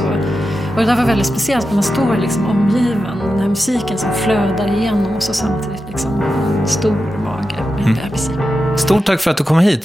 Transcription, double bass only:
0.00 0.96 G1 loud
1.03 1.26 C2 medium
1.57 1.80 D#2 medium
1.84 3.13 A#1 loud
3.20 3.43 D#2 medium
3.74 3.97 D2 medium
4.01 5.31 A1 loud
5.39 5.62 D2 medium
5.93 6.16 C2 medium
6.20 7.50 G1 loud
7.58 7.80 C2 medium
8.12 8.35 C2 medium
8.40 8.98 C2 medium

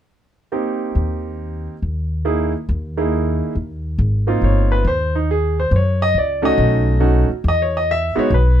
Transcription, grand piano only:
0.52 1.73 A#3 soft
0.52 1.73 C4 soft
0.52 1.74 D#4 soft
0.52 1.73 G4 medium
2.25 2.51 A#3 medium
2.25 2.51 D#4 soft
2.25 2.51 E4 soft
2.25 2.52 G#4 medium
2.97 3.52 A#3 medium
2.97 3.52 D#4 soft
2.97 3.53 E4 soft
2.97 3.53 G#4 medium
4.27 4.82 A#3 soft
4.27 4.82 C4 soft
4.27 4.82 D#4 soft
4.27 4.82 F4 medium
4.44 4.71 C#5 medium
4.72 4.85 B4 medium
4.87 5.14 C5 medium
5.15 5.29 D#4 medium
5.31 5.58 G#4 medium
5.60 5.70 C5 medium
5.72 5.75 C5 soft
5.76 6.02 C#5 medium
6.02 6.15 D#5 medium
6.18 6.44 D5 medium
6.42 6.98 A3 medium
6.42 6.98 C#4 medium
6.42 6.98 D#4 medium
6.42 6.98 F#4 medium
6.42 6.98 D#5 medium
7.00 7.27 A3 medium
7.00 7.27 C#4 soft
7.00 7.27 D#4 medium
7.00 7.27 F#4 medium
7.48 7.61 D#5 medium
7.62 7.75 C#5 medium
7.77 7.89 D#5 medium
7.91 8.17 E5 medium
8.15 8.29 G#3 medium
8.15 8.29 B3 medium
8.15 8.29 D#4 medium
8.15 8.29 F#4 medium
8.15 8.32 C#5 medium
8.34 8.60 B4 medium

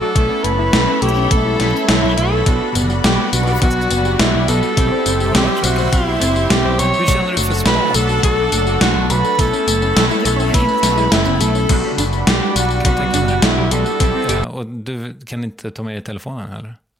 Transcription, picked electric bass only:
0.16 0.28 B1 medium
0.44 0.69 F#1 medium
0.73 0.85 B1 loud
1.02 1.26 B1 medium
1.31 1.55 B1 medium
1.60 1.72 B1 medium
1.89 2.01 B1 medium
2.03 2.15 B1 loud
2.18 2.42 B1 medium
2.75 2.99 F#1 medium
3.04 3.16 B1 loud
3.33 3.57 B1 medium
3.62 3.86 B1 loud
3.91 4.15 F#1 medium
4.20 4.32 B1 medium
4.34 4.46 B1 loud
4.48 4.61 B1 loud
4.77 4.89 B1 loud
5.06 5.30 F#1 medium
5.35 5.47 B1 loud
5.64 5.88 B1 loud
5.93 6.17 B1 loud
6.21 6.46 F#1 medium
6.50 6.62 B1 medium
6.65 6.77 B1 loud
6.79 6.91 B1 loud
7.08 7.20 B1 loud
7.37 7.61 F#1 medium
7.66 7.78 B1 loud
7.95 8.19 B1 loud
8.23 8.48 B1 loud
8.52 8.76 F#1 medium
8.81 8.93 B1 medium
8.95 9.08 B1 loud
9.10 9.22 B1 loud
9.39 9.51 B1 loud
9.68 9.92 F#1 medium
9.96 10.09 B1 loud
10.26 10.50 B1 loud
10.54 10.66 B1 loud
10.83 11.07 B1 medium
11.12 11.24 F#1 medium
11.26 11.38 F#1 medium
11.41 11.65 B1 loud
11.70 11.82 B1 loud
11.98 12.22 F#1 medium
12.27 12.39 B1 loud
12.56 12.80 B1 loud
12.85 13.09 B1 loud
13.14 13.38 F#1 medium
13.42 13.55 B1 loud
13.57 13.69 B1 loud
13.71 13.83 B1 loud
14.00 14.12 B1 loud
14.29 14.44 F#1 medium

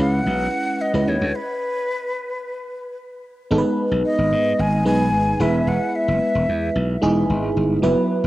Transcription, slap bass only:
0.00 0.20 C#2 medium
0.26 0.47 B1 medium
0.94 1.04 C#2 medium
1.07 1.18 D#2 medium
1.21 1.31 D2 medium
3.51 3.61 G#1 loud
3.91 4.02 B1 medium
4.18 4.33 G#1 medium
4.32 4.52 G#2 medium
4.59 4.86 G#1 loud
4.86 5.13 B1 medium
5.13 5.33 G#1 medium
5.40 5.60 E1 loud
5.67 5.77 E1 medium
6.08 6.18 F#1 medium
6.35 6.45 E1 medium
6.49 6.69 E2 loud
6.75 6.96 B1 medium
7.03 7.23 E1 medium
7.30 7.50 G#1 medium
7.57 7.77 G1 medium
7.83 7.93 F#1 loud

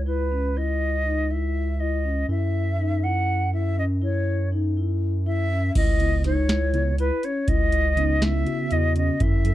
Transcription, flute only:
0.06 0.58 B4 medium
0.57 1.32 D#5 medium
1.30 1.81 E5 medium
1.79 2.29 D#5 medium
2.29 3.04 E5 medium
3.03 3.52 F#5 medium
3.53 3.76 E5 medium
3.78 3.84 D#5 medium
4.03 4.48 C#5 medium
5.26 5.72 E5 medium
5.76 6.22 D#5 medium
6.25 6.95 C#5 medium
6.99 7.25 B4 medium
7.24 7.49 C#5 medium
7.48 8.24 D#5 medium
8.22 8.73 E5 medium
8.72 8.96 D#5 medium
8.96 9.23 D#5 medium
9.21 9.55 E5 loud

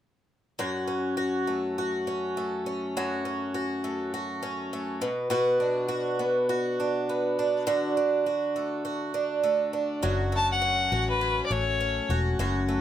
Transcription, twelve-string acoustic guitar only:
0.59 2.95 F#2 medium
0.59 1.17 F#4 medium
0.88 2.06 C#4 soft
1.17 1.78 F#4 medium
1.47 2.36 A3 soft
1.78 2.97 F#4 medium
2.07 2.65 C#4 soft
2.37 3.83 A3 soft
2.66 3.24 C#4 soft
2.97 5.03 F#2 medium
2.97 3.54 F#4 medium
3.25 4.41 C#4 soft
3.54 4.13 F#4 medium
3.84 4.72 A3 soft
4.14 5.31 F#4 medium
4.43 5.08 C#4 medium
4.73 5.09 A3 soft
5.01 5.29 B2 medium
5.30 7.66 B2 medium
5.30 5.88 F#4 medium
5.60 6.79 D4 soft
5.89 6.49 F#4 medium
6.19 7.08 B3 soft
6.49 7.67 F#4 medium
6.80 7.38 D4 soft
7.09 7.75 B3 soft
7.39 7.97 D4 medium
7.67 10.03 D3 medium
7.67 8.26 F#4 medium
7.97 9.13 D4 soft
8.26 8.84 F#4 medium
8.56 9.43 A3 soft
8.85 10.03 F#4 medium
9.14 9.72 D4 medium
9.43 10.32 A3 medium
9.73 10.10 D4 soft
10.03 12.38 F#2 medium
10.03 10.92 F#4 medium
10.32 11.49 A3 soft
10.62 11.20 C#4 medium
10.92 12.10 F#4 soft
11.21 11.79 C#4 soft
11.51 12.67 A3 medium
11.81 12.80 C#4 soft
12.10 12.40 F#4 medium
12.39 12.80 F#2 medium
12.39 12.80 F#4 medium
12.68 12.80 A3 soft

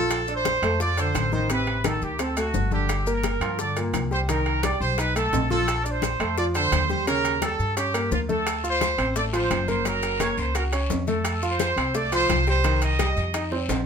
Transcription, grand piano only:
0.00 0.21 F3 medium
0.00 0.22 F4 medium
0.28 0.57 D4 medium
0.28 0.57 D5 medium
0.63 0.77 A3 medium
0.63 0.78 A4 medium
0.80 0.95 F3 medium
0.80 0.95 F4 medium
0.98 1.26 D3 medium
0.98 1.26 D4 medium
1.33 1.47 D#3 medium
1.33 1.47 D#4 medium
1.50 1.79 C3 medium
1.50 1.79 C4 medium
1.85 2.13 D#3 medium
1.85 2.14 D#4 medium
2.20 2.34 C4 medium
2.20 2.34 C5 medium
2.37 2.66 A3 medium
2.37 2.66 A4 medium
2.72 3.01 D3 medium
2.72 3.01 D4 medium
3.07 3.35 A#3 medium
3.07 3.36 A#4 medium
3.42 3.56 F3 medium
3.42 3.56 F4 medium
3.59 3.73 D3 medium
3.59 3.74 D4 medium
3.77 4.05 A#2 medium
3.77 4.05 A#3 medium
4.11 4.25 G3 medium
4.11 4.25 G4 medium
4.29 4.57 D#3 medium
4.29 4.57 D#4 medium
4.63 4.92 G3 medium
4.63 4.92 G4 medium
4.99 5.13 D#4 medium
4.99 5.13 D#5 medium
5.16 5.44 A3 medium
5.16 5.44 A4 medium
5.51 5.79 F3 medium
5.51 5.79 F4 medium
5.85 6.14 D4 medium
5.85 6.14 D5 medium
6.20 6.34 A3 medium
6.20 6.35 A4 medium
6.38 6.52 F3 medium
6.38 6.52 F4 medium
6.55 6.84 D3 medium
6.55 6.84 D4 medium
6.89 7.04 G3 medium
6.89 7.04 G4 medium
7.07 7.36 C#3 medium
7.07 7.36 C#4 medium
7.42 7.71 G3 medium
7.42 7.71 G4 medium
7.77 7.91 C#4 medium
7.77 7.91 C#5 medium
7.94 8.23 A#3 medium
7.94 8.23 A#4 medium
8.29 8.58 A3 medium
8.29 8.58 A4 medium
8.64 8.92 F4 medium
8.64 8.93 F5 medium
8.98 9.13 C4 medium
8.98 9.13 C5 medium
9.16 9.30 A3 medium
9.16 9.30 A4 medium
9.33 9.62 F3 medium
9.33 9.62 F4 medium
9.68 9.82 A#3 medium
9.68 9.83 A#4 medium
9.85 10.14 F#3 medium
9.85 10.14 F#4 medium
10.20 10.49 A#3 medium
10.20 10.49 A#4 medium
10.56 10.70 F#4 medium
10.56 10.70 F#5 medium
10.73 11.02 C#4 medium
10.73 11.02 C#5 medium
11.08 11.36 A3 medium
11.08 11.37 A4 medium
11.43 11.71 F4 medium
11.43 11.71 F5 medium
11.77 11.92 C4 medium
11.77 11.92 C5 medium
11.95 12.09 A3 medium
11.95 12.09 A4 medium
12.12 12.41 F3 medium
12.12 12.41 F4 medium
12.47 12.61 G3 medium
12.47 12.62 G4 medium
12.64 12.93 D#3 medium
12.64 12.93 D#4 medium
12.99 13.28 G3 medium
12.99 13.28 G4 medium
13.34 13.48 D#4 medium
13.34 13.49 D#5 medium
13.52 13.80 C4 medium
13.52 13.81 C5 medium

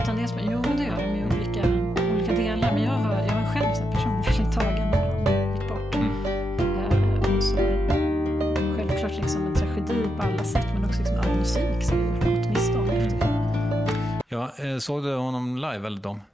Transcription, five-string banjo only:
0.00 0.13 F5 medium
0.47 0.63 D5 medium
0.64 0.96 A#4 medium
0.97 1.13 D5 medium
1.63 1.79 C5 medium
1.97 2.12 A#4 medium
2.29 2.45 D5 medium
2.63 2.78 F5 loud
3.12 3.27 D5 medium
3.28 3.60 A4 medium
3.60 3.77 D5 medium
4.27 4.43 C5 medium
4.60 4.76 A4 medium
4.93 5.09 D5 medium
5.26 5.42 D5 loud
5.76 5.92 C5 medium
5.93 6.24 A#4 medium
6.25 6.41 D5 medium
6.92 7.08 C5 medium
7.24 7.40 A#4 medium
7.57 7.73 D5 medium
7.90 8.06 F5 loud
8.41 8.56 D#5 medium
8.57 8.88 C5 medium
8.90 9.06 D5 medium
9.56 9.72 C5 medium
9.89 10.05 A#4 medium
10.23 10.38 A#4 medium
10.55 10.71 F5 medium
11.05 11.21 D5 medium
11.22 11.53 A#4 medium
11.55 11.71 D5 medium
12.21 12.37 C5 medium
12.55 12.70 A#4 medium
12.89 13.04 D5 medium
13.21 13.37 F5 loud
13.71 13.87 D5 medium
13.88 14.19 A4 medium

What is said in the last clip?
Utan Esbjörn, jo men det gör de i mm. olika, olika delar. Men jag var, jag var själv så personligen väldigt tagen när han gick bort. Mm. Eh, så, självklart liksom en tragedi på alla sätt men också liksom all musik som vi har gått miste om efter mm. det. Ja, eh, såg du honom live eller dem?